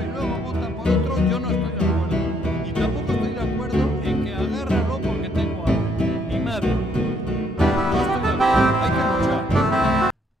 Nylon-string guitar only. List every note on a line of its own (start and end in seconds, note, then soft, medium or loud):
0.20 0.37 B2 medium
0.20 0.38 E3 medium
0.20 0.38 G3 medium
0.20 0.38 B3 medium
0.20 0.38 E4 medium
0.54 0.70 B2 medium
0.54 0.70 E3 medium
0.54 0.71 G3 medium
0.54 0.70 B3 medium
0.54 0.71 E4 medium
0.85 0.94 D#3 medium
0.85 0.94 F#3 medium
0.85 0.94 B3 medium
0.85 0.94 D#4 medium
0.85 0.94 B4 loud
1.16 1.33 D#3 medium
1.16 1.34 F#3 medium
1.16 1.34 B3 medium
1.16 1.34 D#4 medium
1.16 1.34 B4 medium
1.48 1.65 D#3 medium
1.48 1.66 F#3 medium
1.48 1.66 B3 medium
1.48 1.65 D#4 medium
1.48 1.66 B4 medium
1.80 1.89 B2 loud
1.80 1.89 E3 medium
1.80 1.89 G3 loud
1.80 1.90 B3 medium
1.80 1.90 E4 loud
2.11 2.29 B2 medium
2.11 2.28 E3 medium
2.11 2.29 G3 medium
2.11 2.29 B3 medium
2.11 2.29 E4 medium
2.43 2.61 B2 medium
2.43 2.61 E3 medium
2.43 2.61 G3 medium
2.43 2.61 B3 medium
2.43 2.62 E4 medium
2.75 2.85 B2 medium
2.75 2.85 D#3 medium
2.75 2.85 A3 medium
2.75 2.85 B3 loud
2.75 2.85 F#4 loud
3.08 3.25 B2 medium
3.08 3.26 D#3 medium
3.08 3.26 A3 medium
3.08 3.26 B3 medium
3.08 3.26 F#4 medium
3.40 3.58 B2 medium
3.40 3.58 D#3 medium
3.40 3.58 A3 medium
3.40 3.58 B3 medium
3.40 3.58 F#4 medium
3.72 3.82 D3 medium
3.72 3.82 A3 medium
3.72 3.83 C4 medium
3.72 3.83 F#4 medium
4.05 4.22 D3 medium
4.05 4.23 A3 medium
4.05 4.22 C4 medium
4.05 4.23 F#4 medium
4.38 4.55 D3 medium
4.38 4.55 A3 medium
4.38 4.55 C4 medium
4.38 4.56 F#4 medium
4.69 4.79 B2 medium
4.69 4.79 D3 medium
4.69 4.79 G3 loud
4.69 4.79 B3 loud
4.69 4.79 E4 loud
5.02 5.19 B2 medium
5.02 5.19 D3 medium
5.02 5.20 G3 medium
5.02 5.20 B3 medium
5.02 5.20 E4 medium
5.35 5.51 B2 medium
5.35 5.51 D3 medium
5.35 5.52 G3 medium
5.35 5.51 B3 medium
5.35 5.52 E4 medium
5.67 5.75 E3 medium
5.67 5.75 G3 loud
5.67 5.75 C4 medium
5.67 5.75 E4 loud
5.99 6.15 E3 medium
5.99 6.16 G3 medium
5.99 6.16 C4 medium
5.99 6.16 E4 medium
6.32 6.48 E3 medium
6.32 6.48 G3 medium
6.32 6.48 C4 medium
6.32 6.48 E4 medium
6.62 6.71 B2 medium
6.62 6.71 D#3 medium
6.62 6.71 A3 loud
6.62 6.71 B3 medium
6.62 6.72 F#4 loud
6.94 7.11 B2 medium
6.94 7.11 D#3 medium
6.94 7.11 A3 medium
6.94 7.12 B3 medium
6.94 7.12 F#4 medium
7.27 7.44 B2 medium
7.27 7.44 D#3 medium
7.27 7.44 A3 medium
7.27 7.44 B3 medium
7.27 7.44 F#4 medium
7.59 7.68 B2 medium
7.59 7.68 D3 medium
7.59 7.69 G3 medium
7.59 7.69 B3 loud
7.59 7.69 E4 loud
7.91 8.08 B2 medium
7.91 8.08 D3 medium
7.91 8.09 G3 medium
7.91 8.09 B3 medium
7.91 8.09 E4 medium
8.23 8.40 B2 medium
8.23 8.40 D3 medium
8.23 8.41 G3 medium
8.23 8.41 B3 medium
8.23 8.41 E4 medium
8.56 8.64 E3 medium
8.56 8.65 G3 loud
8.56 8.65 C4 loud
8.56 8.65 E4 loud
8.87 9.04 E3 medium
8.87 9.04 G3 medium
8.87 9.04 C4 medium
8.87 9.04 E4 medium
9.19 9.36 E3 medium
9.19 9.36 G3 medium
9.19 9.36 C4 medium
9.19 9.36 E4 medium
9.50 9.59 E3 medium
9.50 9.59 A3 medium
9.50 9.60 C4 medium
9.50 9.60 E4 medium
9.84 10.00 E3 medium
9.84 10.00 A3 medium
9.84 10.00 C4 medium
9.84 10.00 E4 medium